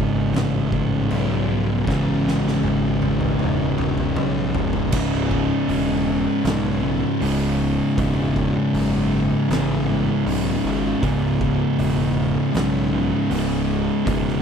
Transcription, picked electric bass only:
Already playing: G#1
0.33 A1
1.10 B1
1.87 A1
2.63 G#1
3.40 E1
3.78 E1
4.16 B1
4.54 E1
4.93 C#1
5.68 E1
6.45 B1
7.22 C#1
7.98 E1
8.74 F#1
9.50 A1
10.26 B1
10.64 G#1
11.03 C#1
11.78 E1
12.55 B1
13.31 C#1
14.06 E1

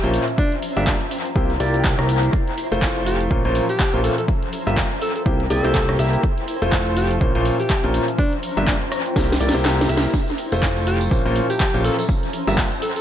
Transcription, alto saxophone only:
Already playing: G4
0.38 D4
0.77 D4
0.87 D4
3.06 G4
3.69 G4
4.04 A4
4.18 A4
5.01 A4
5.16 A4
5.50 A4
6.97 G4
7.60 G4
8.19 D4
8.57 D4
8.67 D4
10.87 G4
11.50 G4
11.84 A4
11.99 A4
12.82 A4
12.96 A4

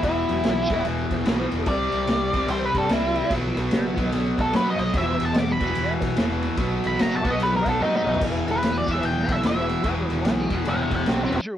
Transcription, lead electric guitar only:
0.04 E4
1.68 D5
2.51 C5
2.65 B4
2.78 A4
2.93 E4
4.41 A4
4.56 B4
4.70 D#5
4.98 E5
5.25 A5
5.39 D6
5.52 B5
6.87 B5
7.02 A#5
7.16 A5
7.31 D#5
7.43 B4
7.56 A#4
7.69 A4
7.82 D#4
7.97 D#4
8.51 B4
8.78 D5
8.91 E5
9.05 G5
9.32 E5
9.47 E5
10.68 E5 G5
10.82 E5 G5
10.95 E5 G5
11.09 G4 E5
11.24 G4 E5
11.36 G4 E5

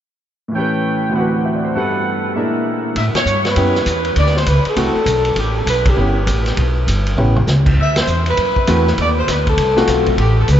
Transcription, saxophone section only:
2.97 E5
3.16 C#5
3.47 B4
4.19 D5
4.38 C5
4.48 B4
4.68 A4
5.39 G4
5.59 A4
5.69 B4
5.88 G4
7.81 E5
8.00 C5
8.29 B4
9.01 D5
9.19 C5
9.31 B4
9.49 A4
10.20 G4
10.40 A4
10.51 B4

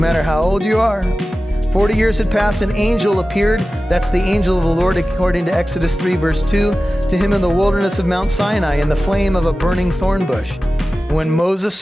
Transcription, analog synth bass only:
0.00 D#1
0.42 D#1
1.02 D#1
1.50 D#1
1.93 D#1
2.41 D#1
2.82 D#1
3.42 D#1
3.90 D#1
4.33 D#1
4.80 D#1
5.22 D#1
5.82 D#1
6.30 D#1
6.72 D#1
7.20 D#1
7.63 D#1
8.23 D#1
8.71 D#1
9.13 D#1
9.61 D#1
10.02 D#1
10.62 D#1
11.10 D#1

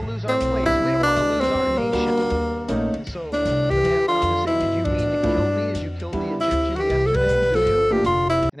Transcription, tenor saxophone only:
0.29 C4
0.66 E4
1.03 D4
1.40 C4
1.78 A#3
3.33 D4
3.70 G4
4.08 F4
4.47 E4
4.85 D4
6.41 E4
6.76 F#4 G4
7.06 A4
7.16 B4
7.55 A4
7.92 G4
8.06 F4
8.29 E4

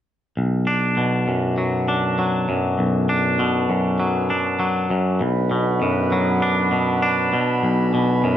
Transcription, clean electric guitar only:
0.37 B1
0.67 D4
0.97 B2
1.28 F#2
1.58 F#3
1.88 D4
2.19 F#3
2.49 F#2
2.79 B1
3.09 D4
3.39 B2
3.70 F#2
4.00 F#3
4.30 D4
4.60 F#3
4.90 F#2
5.21 B1
5.51 B2
5.82 F#2
6.12 F#3
6.42 D4
6.72 B2
7.02 D4
7.33 B2
7.63 B1
7.94 B2
8.24 F#2

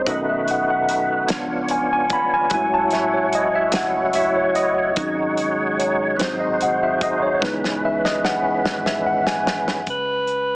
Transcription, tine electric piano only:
0.08 D#3 A3 C#4 D#5
0.29 E5
0.51 F#5
0.70 F#5
1.29 F3 B3 D4
1.71 G#5
1.93 G#5
2.13 B5
2.34 G#5
2.53 G#3 A3 E4 G#5
2.74 A5
2.93 E5
3.14 C#5
3.35 D#5
3.55 E5
3.76 F#5
4.15 E5
4.37 C#5
4.56 D#5
4.96 F#3 C#4 D#4
5.79 C#5
6.18 F#3 C4 D#4 C5
6.40 D#5
6.63 F#5
6.83 E5
7.03 D#5
7.22 C#5
7.35 C#5
7.40 E3 B3 D#4 B4
7.85 E5
8.05 D#5
8.25 F#5
8.87 E5
9.07 F#5
9.27 G#5

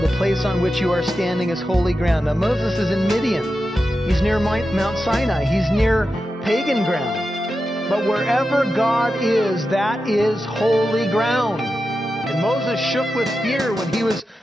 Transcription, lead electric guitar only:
0.08 B4
2.43 C#5
3.10 A4
3.76 B4
4.10 C#5
5.11 E5
6.48 F5
7.16 F5
7.50 D5
7.98 C5
8.16 C5
10.56 D5
11.26 D5
11.59 G5
12.27 E5

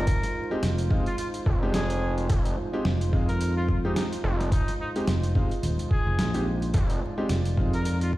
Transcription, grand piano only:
0.51 G#3 C4 D#4 G4
0.90 G#3 C4 D#4 F4
1.63 G#3 C4 D#4 G4
2.73 G#3 C4 D#4 G4
3.13 G#3 C4 D#4 F4
3.85 G#3 C4 D#4 G4
4.96 G#3 C4 D#4 G4
5.36 G#3 C4 D#4 F4
6.34 G#3 C4 D#4 G4
7.18 G#3 C4 D#4 G4
7.57 G#3 C4 D#4 F4

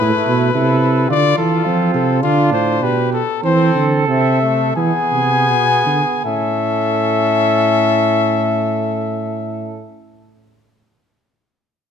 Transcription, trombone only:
0.00 A3
0.54 E4
1.10 F4
1.65 C4
2.22 D4
3.44 C4
4.08 C4
4.42 A3
4.77 B3
6.26 C#4

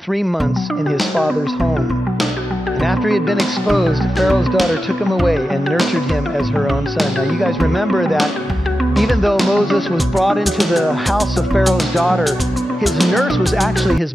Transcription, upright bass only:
0.40 B1
1.60 B1
1.89 B1
2.79 B1
3.69 B1
4.30 B1
4.60 E2
5.19 A1
6.40 A1
6.70 A1
7.60 C#2
8.50 C#2
9.09 C#2
10.00 B1
11.20 B1
11.51 B1
12.40 B1
13.30 B1
13.91 B1

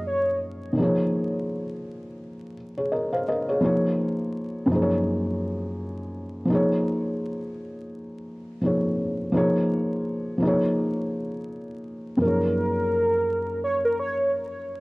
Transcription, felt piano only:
Already playing: F#2 F3 A#3 D#4 G#4 C#5
0.73 D#3 A#3
0.78 F3 D#4 G#4
0.82 C#5
2.78 G#4 C#5
2.92 A#4 D#5
3.13 C5 F5
3.29 A#4 D#5
3.49 G#4 C#5
3.61 F3 A#3 D#4 G#4
3.66 C#5
4.66 F#2 F3 A#3
4.72 D#4 G#4 C5
4.82 C#5
6.45 F3 A#3
6.50 D#4 G#4
6.55 C#5
8.61 F3 A#3 D#4 G#4
8.66 C#5
9.32 F3 A#3 D#4 G#4
9.37 C#5
10.38 F3 A#3
10.42 D#4 G#4
10.47 C#5
12.17 F#2 F3 A#3
12.23 D#4 G#4 C#5

